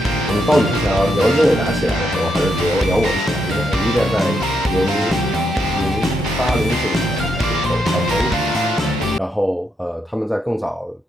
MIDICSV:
0, 0, Header, 1, 6, 480
1, 0, Start_track
1, 0, Tempo, 459067
1, 54, Time_signature, 4, 2, 24, 8
1, 9600, End_track
2, 0, Start_track
2, 0, Title_t, "Lead electric guitar"
2, 0, Program_c, 0, 29
2, 61, Note_on_c, 0, 79, 98
2, 291, Note_off_c, 0, 79, 0
2, 312, Note_on_c, 0, 74, 83
2, 537, Note_off_c, 0, 74, 0
2, 547, Note_on_c, 0, 77, 93
2, 775, Note_off_c, 0, 77, 0
2, 1022, Note_on_c, 0, 74, 91
2, 1253, Note_off_c, 0, 74, 0
2, 1279, Note_on_c, 0, 77, 90
2, 1502, Note_off_c, 0, 77, 0
2, 1512, Note_on_c, 0, 79, 97
2, 1972, Note_off_c, 0, 79, 0
2, 2008, Note_on_c, 0, 79, 82
2, 2227, Note_off_c, 0, 79, 0
2, 2245, Note_on_c, 0, 74, 93
2, 2466, Note_off_c, 0, 74, 0
2, 2483, Note_on_c, 0, 74, 101
2, 2705, Note_off_c, 0, 74, 0
2, 2963, Note_on_c, 0, 86, 97
2, 3186, Note_off_c, 0, 86, 0
2, 3193, Note_on_c, 0, 82, 93
2, 3421, Note_off_c, 0, 82, 0
2, 3429, Note_on_c, 0, 79, 91
2, 3659, Note_off_c, 0, 79, 0
2, 3674, Note_on_c, 0, 77, 99
2, 3901, Note_off_c, 0, 77, 0
2, 3905, Note_on_c, 0, 74, 88
2, 4137, Note_off_c, 0, 74, 0
2, 4168, Note_on_c, 0, 73, 94
2, 4385, Note_on_c, 0, 72, 88
2, 4389, Note_off_c, 0, 73, 0
2, 4617, Note_off_c, 0, 72, 0
2, 4634, Note_on_c, 0, 70, 90
2, 4862, Note_off_c, 0, 70, 0
2, 4875, Note_on_c, 0, 67, 84
2, 5103, Note_off_c, 0, 67, 0
2, 5118, Note_on_c, 0, 65, 98
2, 5344, Note_off_c, 0, 65, 0
2, 5361, Note_on_c, 0, 67, 97
2, 6285, Note_off_c, 0, 67, 0
2, 6791, Note_on_c, 0, 86, 99
2, 7021, Note_off_c, 0, 86, 0
2, 7041, Note_on_c, 0, 84, 92
2, 7266, Note_off_c, 0, 84, 0
2, 7282, Note_on_c, 0, 79, 101
2, 7506, Note_off_c, 0, 79, 0
2, 7526, Note_on_c, 0, 77, 98
2, 7748, Note_off_c, 0, 77, 0
2, 7775, Note_on_c, 0, 74, 96
2, 7992, Note_off_c, 0, 74, 0
2, 8005, Note_on_c, 0, 72, 90
2, 8227, Note_off_c, 0, 72, 0
2, 8238, Note_on_c, 0, 72, 108
2, 8463, Note_off_c, 0, 72, 0
2, 8479, Note_on_c, 0, 70, 81
2, 8703, Note_off_c, 0, 70, 0
2, 8718, Note_on_c, 0, 65, 91
2, 8939, Note_off_c, 0, 65, 0
2, 8951, Note_on_c, 0, 65, 101
2, 9178, Note_off_c, 0, 65, 0
2, 9186, Note_on_c, 0, 69, 101
2, 9191, Note_off_c, 0, 69, 0
2, 9191, Note_on_c, 0, 69, 78
2, 9205, Note_on_c, 0, 81, 107
2, 9251, Note_off_c, 0, 69, 0
2, 9266, Note_off_c, 0, 81, 0
2, 9434, Note_on_c, 0, 67, 75
2, 9446, Note_on_c, 0, 79, 107
2, 9600, Note_off_c, 0, 67, 0
2, 9600, Note_off_c, 0, 79, 0
2, 9600, End_track
3, 0, Start_track
3, 0, Title_t, "Clean electric guitar"
3, 0, Program_c, 1, 27
3, 75, Note_on_c, 1, 62, 97
3, 272, Note_off_c, 1, 62, 0
3, 285, Note_on_c, 1, 62, 74
3, 304, Note_on_c, 1, 58, 65
3, 533, Note_off_c, 1, 58, 0
3, 545, Note_off_c, 1, 62, 0
3, 545, Note_on_c, 1, 58, 82
3, 557, Note_on_c, 1, 62, 77
3, 750, Note_off_c, 1, 62, 0
3, 762, Note_on_c, 1, 62, 75
3, 767, Note_off_c, 1, 58, 0
3, 1505, Note_off_c, 1, 62, 0
3, 1510, Note_on_c, 1, 58, 94
3, 1518, Note_on_c, 1, 62, 100
3, 1717, Note_off_c, 1, 62, 0
3, 1730, Note_on_c, 1, 62, 67
3, 1735, Note_off_c, 1, 58, 0
3, 1748, Note_on_c, 1, 58, 69
3, 1960, Note_off_c, 1, 62, 0
3, 1969, Note_off_c, 1, 58, 0
3, 9600, End_track
4, 0, Start_track
4, 0, Title_t, "Distorted electric guitar"
4, 0, Program_c, 2, 30
4, 45, Note_on_c, 2, 46, 85
4, 51, Note_on_c, 2, 53, 87
4, 58, Note_on_c, 2, 58, 105
4, 276, Note_off_c, 2, 46, 0
4, 279, Note_off_c, 2, 53, 0
4, 282, Note_off_c, 2, 58, 0
4, 292, Note_on_c, 2, 46, 71
4, 299, Note_on_c, 2, 53, 79
4, 510, Note_off_c, 2, 46, 0
4, 513, Note_off_c, 2, 53, 0
4, 532, Note_on_c, 2, 46, 66
4, 535, Note_on_c, 2, 53, 79
4, 747, Note_off_c, 2, 46, 0
4, 752, Note_off_c, 2, 53, 0
4, 760, Note_on_c, 2, 46, 89
4, 766, Note_on_c, 2, 53, 105
4, 775, Note_on_c, 2, 58, 101
4, 994, Note_off_c, 2, 46, 0
4, 997, Note_off_c, 2, 53, 0
4, 1001, Note_off_c, 2, 58, 0
4, 1010, Note_on_c, 2, 46, 75
4, 1013, Note_on_c, 2, 53, 83
4, 1230, Note_off_c, 2, 46, 0
4, 1231, Note_off_c, 2, 53, 0
4, 1246, Note_on_c, 2, 46, 89
4, 1253, Note_on_c, 2, 53, 89
4, 1260, Note_on_c, 2, 58, 91
4, 1478, Note_off_c, 2, 46, 0
4, 1481, Note_off_c, 2, 53, 0
4, 1485, Note_off_c, 2, 58, 0
4, 1493, Note_on_c, 2, 46, 77
4, 1497, Note_on_c, 2, 53, 87
4, 1712, Note_off_c, 2, 46, 0
4, 1714, Note_off_c, 2, 53, 0
4, 1731, Note_on_c, 2, 46, 57
4, 1738, Note_on_c, 2, 53, 72
4, 1951, Note_off_c, 2, 46, 0
4, 1955, Note_off_c, 2, 53, 0
4, 1974, Note_on_c, 2, 43, 91
4, 1983, Note_on_c, 2, 50, 95
4, 1993, Note_on_c, 2, 55, 97
4, 2203, Note_off_c, 2, 43, 0
4, 2207, Note_off_c, 2, 50, 0
4, 2212, Note_off_c, 2, 55, 0
4, 2219, Note_on_c, 2, 43, 66
4, 2225, Note_on_c, 2, 50, 72
4, 2436, Note_off_c, 2, 43, 0
4, 2439, Note_off_c, 2, 50, 0
4, 2457, Note_on_c, 2, 43, 71
4, 2458, Note_on_c, 2, 50, 74
4, 2675, Note_off_c, 2, 43, 0
4, 2676, Note_off_c, 2, 50, 0
4, 2694, Note_on_c, 2, 43, 81
4, 2698, Note_on_c, 2, 50, 99
4, 2707, Note_on_c, 2, 55, 107
4, 2917, Note_off_c, 2, 43, 0
4, 2920, Note_off_c, 2, 50, 0
4, 2930, Note_off_c, 2, 55, 0
4, 2930, Note_on_c, 2, 43, 73
4, 2932, Note_on_c, 2, 50, 89
4, 3152, Note_off_c, 2, 43, 0
4, 3153, Note_off_c, 2, 50, 0
4, 3168, Note_on_c, 2, 43, 81
4, 3180, Note_on_c, 2, 50, 93
4, 3184, Note_on_c, 2, 55, 92
4, 3401, Note_off_c, 2, 43, 0
4, 3407, Note_off_c, 2, 50, 0
4, 3409, Note_off_c, 2, 55, 0
4, 3418, Note_on_c, 2, 43, 81
4, 3427, Note_on_c, 2, 50, 79
4, 3636, Note_off_c, 2, 43, 0
4, 3641, Note_off_c, 2, 50, 0
4, 3652, Note_on_c, 2, 43, 69
4, 3657, Note_on_c, 2, 50, 66
4, 3873, Note_off_c, 2, 43, 0
4, 3876, Note_off_c, 2, 50, 0
4, 3894, Note_on_c, 2, 48, 85
4, 3902, Note_on_c, 2, 55, 103
4, 3908, Note_on_c, 2, 60, 108
4, 4121, Note_off_c, 2, 48, 0
4, 4121, Note_off_c, 2, 55, 0
4, 4131, Note_off_c, 2, 60, 0
4, 4133, Note_on_c, 2, 48, 76
4, 4133, Note_on_c, 2, 55, 76
4, 4355, Note_off_c, 2, 48, 0
4, 4355, Note_off_c, 2, 55, 0
4, 4370, Note_on_c, 2, 48, 72
4, 4371, Note_on_c, 2, 55, 83
4, 4593, Note_off_c, 2, 48, 0
4, 4594, Note_off_c, 2, 55, 0
4, 4605, Note_on_c, 2, 48, 89
4, 4616, Note_on_c, 2, 55, 99
4, 4625, Note_on_c, 2, 60, 97
4, 4836, Note_off_c, 2, 48, 0
4, 4842, Note_off_c, 2, 55, 0
4, 4848, Note_on_c, 2, 48, 75
4, 4850, Note_off_c, 2, 60, 0
4, 4854, Note_on_c, 2, 55, 96
4, 5073, Note_off_c, 2, 48, 0
4, 5076, Note_off_c, 2, 55, 0
4, 5085, Note_on_c, 2, 48, 91
4, 5089, Note_on_c, 2, 55, 88
4, 5099, Note_on_c, 2, 60, 99
4, 5314, Note_off_c, 2, 48, 0
4, 5320, Note_off_c, 2, 55, 0
4, 5326, Note_on_c, 2, 48, 72
4, 5327, Note_off_c, 2, 60, 0
4, 5333, Note_on_c, 2, 55, 86
4, 5552, Note_off_c, 2, 48, 0
4, 5555, Note_off_c, 2, 55, 0
4, 5576, Note_on_c, 2, 48, 64
4, 5579, Note_on_c, 2, 55, 81
4, 5797, Note_off_c, 2, 48, 0
4, 5798, Note_off_c, 2, 55, 0
4, 5816, Note_on_c, 2, 41, 99
4, 5823, Note_on_c, 2, 48, 102
4, 5828, Note_on_c, 2, 53, 103
4, 6039, Note_off_c, 2, 41, 0
4, 6046, Note_off_c, 2, 48, 0
4, 6051, Note_on_c, 2, 41, 69
4, 6052, Note_off_c, 2, 53, 0
4, 6059, Note_on_c, 2, 48, 84
4, 6274, Note_off_c, 2, 41, 0
4, 6278, Note_off_c, 2, 48, 0
4, 6297, Note_on_c, 2, 41, 83
4, 6303, Note_on_c, 2, 48, 77
4, 6517, Note_off_c, 2, 41, 0
4, 6520, Note_off_c, 2, 48, 0
4, 6531, Note_on_c, 2, 41, 90
4, 6539, Note_on_c, 2, 48, 97
4, 6546, Note_on_c, 2, 53, 106
4, 6763, Note_off_c, 2, 41, 0
4, 6768, Note_off_c, 2, 48, 0
4, 6771, Note_off_c, 2, 53, 0
4, 6775, Note_on_c, 2, 41, 81
4, 6780, Note_on_c, 2, 48, 86
4, 6996, Note_off_c, 2, 41, 0
4, 6999, Note_off_c, 2, 48, 0
4, 7008, Note_on_c, 2, 41, 91
4, 7016, Note_on_c, 2, 48, 90
4, 7024, Note_on_c, 2, 53, 94
4, 7242, Note_off_c, 2, 41, 0
4, 7246, Note_off_c, 2, 48, 0
4, 7250, Note_off_c, 2, 53, 0
4, 7257, Note_on_c, 2, 41, 75
4, 7261, Note_on_c, 2, 48, 98
4, 7476, Note_off_c, 2, 41, 0
4, 7479, Note_off_c, 2, 48, 0
4, 7501, Note_on_c, 2, 41, 64
4, 7504, Note_on_c, 2, 48, 77
4, 7718, Note_off_c, 2, 41, 0
4, 7720, Note_off_c, 2, 48, 0
4, 7734, Note_on_c, 2, 46, 92
4, 7742, Note_on_c, 2, 53, 94
4, 7753, Note_on_c, 2, 58, 110
4, 7964, Note_off_c, 2, 46, 0
4, 7968, Note_off_c, 2, 53, 0
4, 7973, Note_off_c, 2, 58, 0
4, 7978, Note_on_c, 2, 46, 82
4, 7979, Note_on_c, 2, 53, 81
4, 8196, Note_off_c, 2, 46, 0
4, 8197, Note_off_c, 2, 53, 0
4, 8210, Note_on_c, 2, 46, 77
4, 8214, Note_on_c, 2, 53, 81
4, 8432, Note_off_c, 2, 46, 0
4, 8434, Note_off_c, 2, 53, 0
4, 8445, Note_on_c, 2, 46, 96
4, 8454, Note_on_c, 2, 53, 88
4, 8458, Note_on_c, 2, 58, 102
4, 8678, Note_off_c, 2, 46, 0
4, 8683, Note_off_c, 2, 53, 0
4, 8685, Note_off_c, 2, 58, 0
4, 8686, Note_on_c, 2, 50, 94
4, 8694, Note_on_c, 2, 57, 94
4, 8700, Note_on_c, 2, 62, 116
4, 8913, Note_off_c, 2, 50, 0
4, 8920, Note_off_c, 2, 57, 0
4, 8925, Note_off_c, 2, 62, 0
4, 8925, Note_on_c, 2, 50, 88
4, 8932, Note_on_c, 2, 57, 85
4, 8941, Note_on_c, 2, 62, 92
4, 9147, Note_off_c, 2, 50, 0
4, 9156, Note_off_c, 2, 57, 0
4, 9160, Note_on_c, 2, 50, 89
4, 9165, Note_off_c, 2, 62, 0
4, 9168, Note_on_c, 2, 57, 87
4, 9384, Note_off_c, 2, 50, 0
4, 9389, Note_off_c, 2, 57, 0
4, 9410, Note_on_c, 2, 50, 71
4, 9412, Note_on_c, 2, 57, 74
4, 9600, Note_off_c, 2, 50, 0
4, 9600, Note_off_c, 2, 57, 0
4, 9600, End_track
5, 0, Start_track
5, 0, Title_t, "Picked electric bass"
5, 0, Program_c, 3, 34
5, 53, Note_on_c, 3, 34, 90
5, 228, Note_off_c, 3, 34, 0
5, 299, Note_on_c, 3, 34, 94
5, 472, Note_off_c, 3, 34, 0
5, 544, Note_on_c, 3, 41, 87
5, 715, Note_off_c, 3, 41, 0
5, 788, Note_on_c, 3, 34, 88
5, 958, Note_off_c, 3, 34, 0
5, 1016, Note_on_c, 3, 34, 86
5, 1190, Note_off_c, 3, 34, 0
5, 1268, Note_on_c, 3, 41, 82
5, 1438, Note_off_c, 3, 41, 0
5, 1501, Note_on_c, 3, 34, 86
5, 1674, Note_off_c, 3, 34, 0
5, 1738, Note_on_c, 3, 29, 83
5, 1912, Note_off_c, 3, 29, 0
5, 1984, Note_on_c, 3, 31, 93
5, 2156, Note_off_c, 3, 31, 0
5, 2227, Note_on_c, 3, 41, 92
5, 2398, Note_off_c, 3, 41, 0
5, 2456, Note_on_c, 3, 31, 90
5, 2631, Note_off_c, 3, 31, 0
5, 2704, Note_on_c, 3, 31, 85
5, 2876, Note_off_c, 3, 31, 0
5, 2940, Note_on_c, 3, 29, 87
5, 3288, Note_off_c, 3, 29, 0
5, 3422, Note_on_c, 3, 35, 79
5, 3596, Note_off_c, 3, 35, 0
5, 3653, Note_on_c, 3, 38, 85
5, 3830, Note_off_c, 3, 38, 0
5, 3903, Note_on_c, 3, 36, 96
5, 4077, Note_off_c, 3, 36, 0
5, 4139, Note_on_c, 3, 36, 93
5, 4314, Note_off_c, 3, 36, 0
5, 4364, Note_on_c, 3, 43, 92
5, 4545, Note_off_c, 3, 43, 0
5, 4606, Note_on_c, 3, 36, 83
5, 4786, Note_off_c, 3, 36, 0
5, 4862, Note_on_c, 3, 36, 89
5, 5037, Note_off_c, 3, 36, 0
5, 5092, Note_on_c, 3, 43, 77
5, 5271, Note_off_c, 3, 43, 0
5, 5332, Note_on_c, 3, 36, 87
5, 5510, Note_off_c, 3, 36, 0
5, 5579, Note_on_c, 3, 40, 91
5, 5755, Note_off_c, 3, 40, 0
5, 5824, Note_on_c, 3, 29, 90
5, 5998, Note_off_c, 3, 29, 0
5, 6064, Note_on_c, 3, 38, 86
5, 6238, Note_off_c, 3, 38, 0
5, 6298, Note_on_c, 3, 29, 91
5, 6474, Note_off_c, 3, 29, 0
5, 6536, Note_on_c, 3, 29, 89
5, 6713, Note_off_c, 3, 29, 0
5, 6785, Note_on_c, 3, 38, 89
5, 7132, Note_off_c, 3, 38, 0
5, 7255, Note_on_c, 3, 33, 90
5, 7431, Note_off_c, 3, 33, 0
5, 7501, Note_on_c, 3, 29, 87
5, 7676, Note_off_c, 3, 29, 0
5, 7743, Note_on_c, 3, 34, 98
5, 7916, Note_off_c, 3, 34, 0
5, 7982, Note_on_c, 3, 34, 89
5, 8156, Note_off_c, 3, 34, 0
5, 8219, Note_on_c, 3, 41, 97
5, 8393, Note_off_c, 3, 41, 0
5, 8449, Note_on_c, 3, 34, 89
5, 8627, Note_off_c, 3, 34, 0
5, 8703, Note_on_c, 3, 38, 86
5, 8875, Note_off_c, 3, 38, 0
5, 8937, Note_on_c, 3, 45, 81
5, 9111, Note_off_c, 3, 45, 0
5, 9179, Note_on_c, 3, 38, 84
5, 9352, Note_off_c, 3, 38, 0
5, 9422, Note_on_c, 3, 30, 85
5, 9593, Note_off_c, 3, 30, 0
5, 9600, End_track
6, 0, Start_track
6, 0, Title_t, "Drums"
6, 55, Note_on_c, 9, 36, 102
6, 58, Note_on_c, 9, 46, 69
6, 159, Note_off_c, 9, 36, 0
6, 163, Note_off_c, 9, 46, 0
6, 303, Note_on_c, 9, 46, 59
6, 407, Note_off_c, 9, 46, 0
6, 542, Note_on_c, 9, 38, 103
6, 542, Note_on_c, 9, 46, 75
6, 647, Note_off_c, 9, 38, 0
6, 647, Note_off_c, 9, 46, 0
6, 784, Note_on_c, 9, 46, 57
6, 888, Note_off_c, 9, 46, 0
6, 898, Note_on_c, 9, 36, 73
6, 1002, Note_off_c, 9, 36, 0
6, 1018, Note_on_c, 9, 36, 92
6, 1026, Note_on_c, 9, 46, 76
6, 1123, Note_off_c, 9, 36, 0
6, 1130, Note_off_c, 9, 46, 0
6, 1265, Note_on_c, 9, 46, 61
6, 1369, Note_off_c, 9, 46, 0
6, 1393, Note_on_c, 9, 38, 31
6, 1497, Note_off_c, 9, 38, 0
6, 1503, Note_on_c, 9, 38, 116
6, 1503, Note_on_c, 9, 46, 77
6, 1608, Note_off_c, 9, 38, 0
6, 1608, Note_off_c, 9, 46, 0
6, 1740, Note_on_c, 9, 46, 55
6, 1844, Note_off_c, 9, 46, 0
6, 1978, Note_on_c, 9, 49, 86
6, 1979, Note_on_c, 9, 36, 100
6, 2082, Note_off_c, 9, 49, 0
6, 2083, Note_off_c, 9, 36, 0
6, 2221, Note_on_c, 9, 46, 61
6, 2325, Note_off_c, 9, 46, 0
6, 2463, Note_on_c, 9, 38, 109
6, 2463, Note_on_c, 9, 46, 85
6, 2567, Note_off_c, 9, 38, 0
6, 2567, Note_off_c, 9, 46, 0
6, 2701, Note_on_c, 9, 46, 54
6, 2806, Note_off_c, 9, 46, 0
6, 2940, Note_on_c, 9, 46, 78
6, 2941, Note_on_c, 9, 36, 102
6, 3045, Note_off_c, 9, 36, 0
6, 3045, Note_off_c, 9, 46, 0
6, 3185, Note_on_c, 9, 38, 28
6, 3185, Note_on_c, 9, 46, 55
6, 3289, Note_off_c, 9, 38, 0
6, 3289, Note_off_c, 9, 46, 0
6, 3309, Note_on_c, 9, 38, 33
6, 3413, Note_off_c, 9, 38, 0
6, 3425, Note_on_c, 9, 38, 114
6, 3425, Note_on_c, 9, 46, 80
6, 3529, Note_off_c, 9, 38, 0
6, 3529, Note_off_c, 9, 46, 0
6, 3666, Note_on_c, 9, 46, 50
6, 3771, Note_off_c, 9, 46, 0
6, 3902, Note_on_c, 9, 36, 107
6, 3903, Note_on_c, 9, 46, 73
6, 4006, Note_off_c, 9, 36, 0
6, 4008, Note_off_c, 9, 46, 0
6, 4146, Note_on_c, 9, 46, 52
6, 4251, Note_off_c, 9, 46, 0
6, 4386, Note_on_c, 9, 38, 106
6, 4386, Note_on_c, 9, 46, 74
6, 4491, Note_off_c, 9, 38, 0
6, 4491, Note_off_c, 9, 46, 0
6, 4628, Note_on_c, 9, 46, 58
6, 4732, Note_off_c, 9, 46, 0
6, 4863, Note_on_c, 9, 36, 102
6, 4863, Note_on_c, 9, 46, 76
6, 4968, Note_off_c, 9, 36, 0
6, 4968, Note_off_c, 9, 46, 0
6, 5107, Note_on_c, 9, 46, 55
6, 5212, Note_off_c, 9, 46, 0
6, 5230, Note_on_c, 9, 38, 34
6, 5334, Note_off_c, 9, 38, 0
6, 5348, Note_on_c, 9, 38, 108
6, 5348, Note_on_c, 9, 46, 80
6, 5453, Note_off_c, 9, 38, 0
6, 5453, Note_off_c, 9, 46, 0
6, 5588, Note_on_c, 9, 46, 60
6, 5692, Note_off_c, 9, 46, 0
6, 5823, Note_on_c, 9, 36, 109
6, 5826, Note_on_c, 9, 46, 77
6, 5928, Note_off_c, 9, 36, 0
6, 5930, Note_off_c, 9, 46, 0
6, 6069, Note_on_c, 9, 46, 61
6, 6174, Note_off_c, 9, 46, 0
6, 6309, Note_on_c, 9, 38, 111
6, 6309, Note_on_c, 9, 46, 83
6, 6414, Note_off_c, 9, 38, 0
6, 6414, Note_off_c, 9, 46, 0
6, 6550, Note_on_c, 9, 46, 59
6, 6655, Note_off_c, 9, 46, 0
6, 6784, Note_on_c, 9, 36, 112
6, 6790, Note_on_c, 9, 46, 81
6, 6889, Note_off_c, 9, 36, 0
6, 6895, Note_off_c, 9, 46, 0
6, 7029, Note_on_c, 9, 46, 59
6, 7134, Note_off_c, 9, 46, 0
6, 7264, Note_on_c, 9, 38, 113
6, 7264, Note_on_c, 9, 46, 86
6, 7368, Note_off_c, 9, 38, 0
6, 7368, Note_off_c, 9, 46, 0
6, 7509, Note_on_c, 9, 46, 53
6, 7614, Note_off_c, 9, 46, 0
6, 7742, Note_on_c, 9, 36, 109
6, 7746, Note_on_c, 9, 46, 75
6, 7847, Note_off_c, 9, 36, 0
6, 7851, Note_off_c, 9, 46, 0
6, 7988, Note_on_c, 9, 46, 52
6, 8093, Note_off_c, 9, 46, 0
6, 8224, Note_on_c, 9, 38, 102
6, 8224, Note_on_c, 9, 46, 81
6, 8328, Note_off_c, 9, 38, 0
6, 8328, Note_off_c, 9, 46, 0
6, 8463, Note_on_c, 9, 46, 58
6, 8567, Note_off_c, 9, 46, 0
6, 8579, Note_on_c, 9, 36, 78
6, 8683, Note_off_c, 9, 36, 0
6, 8699, Note_on_c, 9, 36, 95
6, 8700, Note_on_c, 9, 46, 77
6, 8804, Note_off_c, 9, 36, 0
6, 8805, Note_off_c, 9, 46, 0
6, 8939, Note_on_c, 9, 38, 31
6, 8939, Note_on_c, 9, 46, 58
6, 9043, Note_off_c, 9, 38, 0
6, 9043, Note_off_c, 9, 46, 0
6, 9182, Note_on_c, 9, 38, 122
6, 9182, Note_on_c, 9, 46, 81
6, 9286, Note_off_c, 9, 38, 0
6, 9286, Note_off_c, 9, 46, 0
6, 9428, Note_on_c, 9, 46, 59
6, 9532, Note_off_c, 9, 46, 0
6, 9600, End_track
0, 0, End_of_file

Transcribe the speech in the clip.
我们到底是想要聊英伟达起来的时候，还是聊聊我们起来？因为 NVIDIA 在零 零八零九年开始走上坡路，嗯然后呃，他们在更早